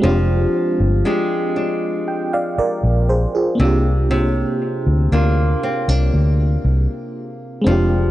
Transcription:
<<
  \new Staff \with { instrumentName = "FM electric piano" } { \time 4/4 \key c \minor \tempo 4 = 59 << { r2 g''16 <d'' f''>16 <bes' d''>8 <aes' c''>16 <f' aes'>8 r16 | r1 | } \\ { <aes c' d' f' g'>2.~ <aes c' d' f' g'>8 <bes c' d' f' g'>8~ | <bes c' d' f' g'>2.~ <bes c' d' f' g'>8 <aes c' d' f' g'>8 | } >> }
  \new Staff \with { instrumentName = "Nylon-string guitar" } { \time 4/4 \key c \minor f4 <aes d' g'>8 d'2 c8 | c4 <bes d' f'>8 c'16 d'4.~ d'16 f8 | }
  \new Staff \with { instrumentName = "Fingered electric bass" } { \clef bass \time 4/4 \key c \minor f,,8 r16 g,,16 r4. r16 bes,,8 r16 c,8~ | c,8 r16 d,16 d,8 r16 c,16 d,8 c,16 r8. f,,8 | }
>>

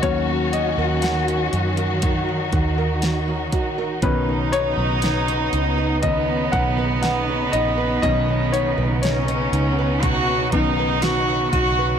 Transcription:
<<
  \new Staff \with { instrumentName = "Cello section" } { \time 4/4 \key b \major \tempo 4 = 60 r1 | dis'2 b2~ | b4 cis'4 fis'8 dis'8 fis'8 fis'8 | }
  \new Staff \with { instrumentName = "Nylon-string guitar" } { \time 4/4 \key b \major dis16 cis'16 fis'16 ais'16 fis'16 cis'16 fis'16 ais'16 dis16 cis'16 fis'16 ais'16 fis'16 cis'16 fis'16 ais'16 | b,16 cis'16 dis'16 b'16 dis'16 cis'16 dis'16 b'8 cis'16 dis'16 b'16 dis'16 cis'16 dis'16 b'16 | b,16 cis'16 dis'16 b'16 dis'16 cis'16 dis'16 b'16 b,16 cis'16 dis'16 b'16 dis'16 cis'16 dis'16 b'16 | }
  \new Staff \with { instrumentName = "Grand piano" } { \time 4/4 \key b \major cis''8 dis''8 fis''2 r4 | b'8 cis''4. dis''8 fis''8 fis''8 dis''8 | dis''8 cis''8 cis''2 r4 | }
  \new Staff \with { instrumentName = "Grand piano" } { \time 4/4 \key b \major <fis ais cis'>1 | <dis b cis'>2 <dis b cis'>8 r4. | <dis b cis'>4. r4 <dis b cis'>8 r4 | }
  \new Staff \with { instrumentName = "String section" } { \time 4/4 \key b \major << { <dis fis'>1 | cis1~ | cis1 | } \\ { cis'2 dis'2 | b1 | b1 | } >> }
  \new Staff \with { instrumentName = "Fingered electric bass" } { \clef bass \time 4/4 \key b \major dis,8. dis,8. fis,4 dis,4 ais,,8 | b,,8. b,,8. cis,4 b,,4 ais,,8 | b,,8. b,,8. cis,4 b,,4 b,,8 | }
  \new DrumStaff \with { instrumentName = "Drums" } \drummode { \time 4/4 <hh bd>8 hh8 <hh sn>16 hh16 hh16 hh16 <hh bd>8 <hh bd>8 <hh sn>8 <hh bd>8 | <hh bd>8 hh8 <hh sn>16 hh16 hh8 <hh bd>8 <hh bd>8 <hh sn>8 hh8 | <hh bd>8 hh8 <hh sn>16 hh16 hh8 <hh bd>8 <hh bd>8 <hh sn>8 <hh bd>8 | }
>>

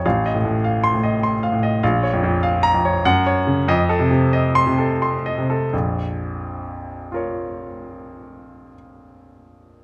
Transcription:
<<
  \new Staff \with { instrumentName = "Grand piano" } { \time 3/4 \key bes \minor \tempo 4 = 88 << { r4 \tuplet 3/2 { r8 c'''4 } r4 | r4 \tuplet 3/2 { r8 bes''4 } ges''8 r8 | r4 \tuplet 3/2 { r8 c'''4 } r4 | r2 <f' bes' des''>4~ |
<f' bes' des''>2. | } \\ { \tuplet 3/2 { f''8 ees''8 a,8 f''4 ees''8 c'''8 f''8 ees''8 } | \tuplet 3/2 { f''8 des''8 f,8 f''4 des''8 r8 des''8 des8 } | \tuplet 3/2 { ees''8 a'8 c8 ees''4 a'8 c'''8 ees''8 a'8 } | r2. |
r2. | } >> }
  \new Staff \with { instrumentName = "Grand piano" } { \clef bass \time 3/4 \key bes \minor a,,8 a,4 a,4 a,8 | bes,,8 f,4 f,8 ges,4 | f,8 c4 c4 c8 | <bes,, f,>2.~ |
<bes,, f,>2. | }
>>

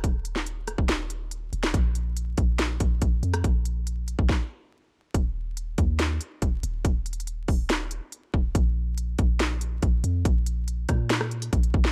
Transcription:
<<
  \new Staff \with { instrumentName = "808-style bass" } { \clef bass \time 4/4 \key bes \phrygian \tempo 4 = 141 ees,,4.~ ees,,16 ees,,4.~ ees,,16 ees,,8 | bes,,4. bes,,4 bes,,8 bes,,8 f,8 | bes,,4.~ bes,,16 bes,,16 r2 | ees,,4. ees,4 r8 ees,,8 ees,,8 |
ees,,4. ees,,4~ ees,,16 r8. ees,,8 | bes,,4. bes,,4. bes,,8 f,8 | bes,,4. bes,4. bes,,8 bes,,8 | }
  \new DrumStaff \with { instrumentName = "Drums" } \drummode { \time 4/4 <hh bd>8 hh16 sn16 hh8 <hh ss>16 bd16 <hh sn>8 hh8 hh8 hh16 <hh sn>16 | <hh bd>8 hh8 hh8 <hh bd>8 <hh sn>8 <hh bd>8 <hh bd>8 hh16 <hh ss>16 | <hh bd>8 hh8 hh8 hh16 bd16 <bd sn>4 r4 | <hh bd>4 hh8 <hh bd>8 <hh sn>8 hh8 <hh bd>8 hh8 |
\tuplet 3/2 { <hh bd>16 r16 r16 hh16 hh16 hh16 } hh8 <hho bd>8 <hh sn>8 hh8 hh8 bd8 | <hh bd>4 hh8 <hh bd>8 <hh sn>8 hh8 <hh bd>8 hh8 | <hh bd>8 hh8 hh8 <hh bd ss>8 <hh sn>16 ss16 hh16 hh16 <hh bd>16 hh16 bd16 sn16 | }
>>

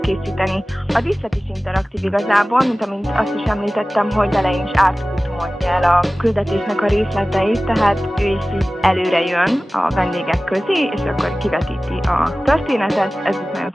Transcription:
<<
  \new Staff \with { instrumentName = "Analog polysynth" } { \time 4/4 \key b \dorian \tempo 4 = 70 <e' fis' b' cis'' fis''>8 r2 <e' fis' b' cis'' fis''>16 r8. <d' gis' b' cis'' fis''>8~ | <d' gis' b' cis'' fis''>2~ <d' gis' b' cis'' fis''>8 <d' gis' b' cis'' fis''>16 r8. <e' fis' b' cis'' fis''>8~ | <e' fis' b' cis'' fis''>2~ <e' fis' b' cis'' fis''>8 <e' fis' b' cis'' fis''>16 r8. <d' gis' b' cis'' fis''>8~ | <d' gis' b' cis'' fis''>2~ <d' gis' b' cis'' fis''>8 <d' gis' b' cis'' fis''>8 <d' gis' b' cis'' fis''>16 <d' gis' b' cis'' fis''>8. | }
  \new Staff \with { instrumentName = "Fretless electric bass" } { \clef bass \time 4/4 \key b \dorian fis,,8 r16 fis,,8 r16 fis,,8 r16 fis,16 r4 b,,16 r16 | r8. b,,8 r16 b,,8. fis,,16 fis,,4 r8 | fis,,8 r16 fis,,8 r16 fis,,8 r16 fis,16 r4 b,,16 r16 | r8. b,,8 r16 b,,8. fis,,16 fis,,16 r4 r16 | }
  \new DrumStaff \with { instrumentName = "Drums" } \drummode { \time 4/4 <hh bd>16 hh16 hh16 hh16 <hh sn>16 hh16 <hh bd>16 hh16 <hh bd>16 hh16 hh16 hh16 <hh sn>16 hh16 hh16 hh16 | <hh bd>16 hh16 hh16 hh16 <hh sn>16 hh16 <hh bd>16 hh16 <hh bd>16 hh16 <hh bd>16 hh16 <hh sn>16 hh16 hh16 hh16 | <hh bd>16 hh16 hh16 hh16 <hh sn>16 hh16 <hh bd>16 hh16 <hh bd>16 hh16 hh16 hh16 <hh sn>16 hh16 hh16 hh16 | <hh bd>16 hh16 hh16 hh16 <hh sn>16 hh16 <hh bd>16 hh16 <hh bd>16 hh16 <hh bd>16 hh16 <hh sn>16 hh16 hh16 hh16 | }
>>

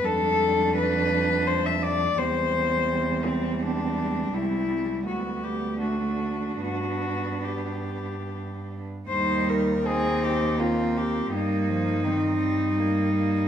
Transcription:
<<
  \new Staff \with { instrumentName = "Cello" } { \time 3/4 \key g \major \tempo 4 = 82 a'4 b'4 c''16 e''16 d''8 | c''4. c'8 d'4 | e'4 fis'8 g'8 fis'4 | fis'4 g'4. r8 |
\key ees \major c''8 bes'8 aes'8 g'8 f'8 g'8 | ees'2. | }
  \new Staff \with { instrumentName = "Cello" } { \time 3/4 \key g \major d'2. | c'2.~ | c'4 b4 d'4~ | d'2~ d'8. r16 |
\key ees \major ees'4 ees'4 c'4 | bes4 c'4 bes8 bes8 | }
  \new Staff \with { instrumentName = "Cello" } { \clef bass \time 3/4 \key g \major g2. | g2.~ | g2 a4 | b2~ b8. r16 |
\key ees \major g4 c'4 bes4 | g8 f8 ees8 g4. | }
  \new Staff \with { instrumentName = "Cello" } { \clef bass \time 3/4 \key g \major f,2. | e,2. | c,4 d,2 | g,2~ g,8. r16 |
\key ees \major ees,2. | g,2. | }
>>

